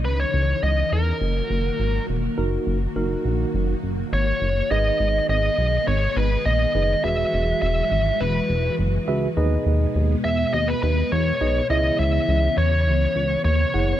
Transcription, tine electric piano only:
\new Staff \with { instrumentName = "Tine electric piano" } { \time 4/4 \key gis \minor \tempo 4 = 103 r1 | <dis' fis' ais'>8 r8 <dis' fis' ais'>4. r4. | <dis' gis' b' dis''>4. r2 <dis' gis' b' dis''>8 | <fis' gis' b' e''>4. r2 <fis' gis' b' e''>8 |
<dis' gis' b' dis''>4. r2 <dis' gis' b' dis''>8 | <e' gis' cis'' e''>4. r2 <e' gis' cis'' fis''>8 | }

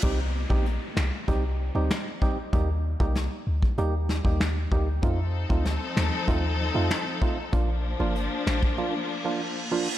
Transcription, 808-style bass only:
\new Staff \with { instrumentName = "808-style bass" } { \clef bass \time 4/4 \key c \dorian \tempo 4 = 96 c,8. bes,,8 r16 c,16 r16 c,8. d,16 r4 | ees,8. c,8 r16 d,16 r16 ees,8. ees,8. d,8 | f,8. d,8 r16 ees,16 r16 ees,8. f,16 r4 | bes,,8. g,,8 r16 a,,16 r2 r16 | }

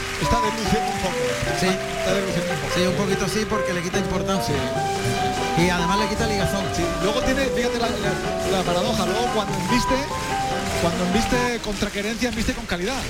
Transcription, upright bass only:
\new Staff \with { instrumentName = "Upright bass" } { \clef bass \time 4/4 \key c \major \tempo 4 = 146 g,,4. d,4. c,4~ | c,4. g,4. c,4~ | c,4. c,4 a,,8 g,,4~ | g,,4. d,4. g,,4~ |
g,,4. d,4. d,4~ | d,4. d,4. c,4~ | c,4. g,4 f,8 g,4 | }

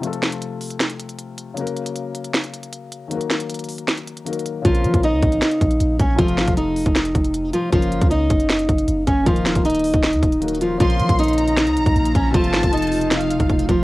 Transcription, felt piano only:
\new Staff \with { instrumentName = "Felt piano" } { \time 4/4 \key bes \minor \tempo 4 = 156 <c f a f' a'>1 | <des ges bes ges' bes'>1 | <ees ges bes ges' bes'>2. <ees ges bes ges' bes'>4 | <des bes c' f' bes'>1 |
<c f a f' a'>1 | <des bes des' bes'>1 | <ees bes ees' bes'>2. <ees ges bes ges' bes'>4 | <des bes c' f' bes'>1 |
<c f a f' a'>1 | }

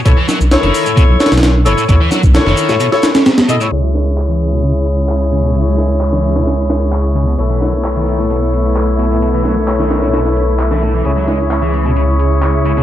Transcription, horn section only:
\new Staff \with { instrumentName = "Horn section" } { \time 4/4 \key cis \minor \tempo 4 = 131 <e' a' cis''>16 r8. <e' a' cis''>4. <e' a' cis''>16 r8. <e' a' cis''>8 | <e' a' cis''>16 r8. <e' a' cis''>4~ <e' a' cis''>16 <e' a' cis''>8 r8. <e' a' dis''>16 <e' a' cis''>16 | <e' gis' cis''>1~ | <e' gis' cis''>1 |
<e' a' cis''>1~ | <e' a' cis''>1 | <e' gis' cis''>1 | }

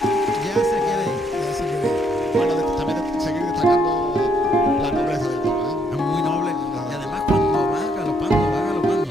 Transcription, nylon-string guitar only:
\new Staff \with { instrumentName = "Nylon-string guitar" } { \time 7/8 \key f \minor \tempo 4 = 116 g'8 aes'8 bes'4 c''4. | bes'4 bes'4 ees'4. | f'4 g'8. f'16 des'8 ees'4 | f'2~ f'8 r4 |
g'2 aes'4 g'8 | }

